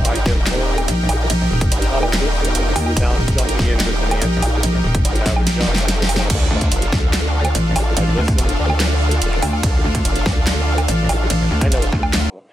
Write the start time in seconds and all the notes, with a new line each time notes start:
Already playing: D#4 G4 A#4 G5
0.05 G1, closed hi-hat, ride
0.15 closed hi-hat
0.26 D#1, kick, snare
0.47 snare, clap, closed hi-hat, ride
0.78 closed hi-hat, low woodblock
0.88 A#1, closed hi-hat, ride
1.09 A#1, open hi-hat, low woodblock
1.30 A#1, closed hi-hat, ride
1.51 D#1
1.61 kick, closed hi-hat
1.71 G1, closed hi-hat, ride
1.82 closed hi-hat
1.92 D#1
2.03 low woodblock
2.13 snare, clap, closed hi-hat, ride
2.45 closed hi-hat
2.55 F1, closed hi-hat, ride
2.76 D#2, open hi-hat, low woodblock
2.86 low woodblock
2.97 D#1, kick, closed hi-hat, ride
3.17 D#1
3.28 kick, closed hi-hat
3.38 G1, closed hi-hat, ride
3.49 closed hi-hat
3.59 D#1, kick, snare
3.80 snare, clap, closed hi-hat, ride
4.11 closed hi-hat, low woodblock
4.22 A#1, closed hi-hat, ride
4.42 A#1, open hi-hat, low woodblock
4.63 A#1, closed hi-hat, ride
4.84 D#1
4.95 kick, closed hi-hat
5.05 G1, closed hi-hat, ride
5.16 closed hi-hat
5.26 A#1, kick, snare, open hi-hat
5.36 low woodblock
5.47 snare, closed hi-hat, ride
5.61 snare
5.67 F1
5.74 snare, closed hi-hat
5.88 snare, closed hi-hat, ride
6.02 snare
6.09 open hi-hat, low woodblock
6.16 snare, low woodblock
6.30 D2 D4 F4 A4 F5, kick, closed hi-hat, ride, crash
6.51 D2
6.61 kick, closed hi-hat
6.72 F1, closed hi-hat, ride
6.82 closed hi-hat
6.92 D2, kick, snare
7.13 snare, clap, closed hi-hat, ride
7.45 closed hi-hat, low woodblock
7.55 A1, closed hi-hat, ride
7.76 A1, open hi-hat, low woodblock
7.97 A1, closed hi-hat, ride
8.18 D2
8.28 kick, closed hi-hat
8.38 F1, closed hi-hat, ride
8.49 closed hi-hat
8.59 D2
8.70 low woodblock
8.80 snare, clap, closed hi-hat, ride
9.11 closed hi-hat
9.22 D#1, closed hi-hat, ride
9.42 D2, open hi-hat, low woodblock
9.53 low woodblock
9.63 D2, kick, closed hi-hat, ride
9.84 D2
9.95 kick, closed hi-hat
10.05 F1, closed hi-hat, ride
10.16 closed hi-hat
10.26 D2, kick, snare
10.47 snare, clap, closed hi-hat, ride
10.78 closed hi-hat, low woodblock
10.88 A1, closed hi-hat, ride
11.09 A1, open hi-hat, low woodblock
11.30 A1, closed hi-hat, ride
11.51 D2
11.61 kick, closed hi-hat
11.72 F1, closed hi-hat, ride
11.82 closed hi-hat
11.93 D2, kick
12.03 low woodblock
12.13 snare, clap, closed hi-hat, ride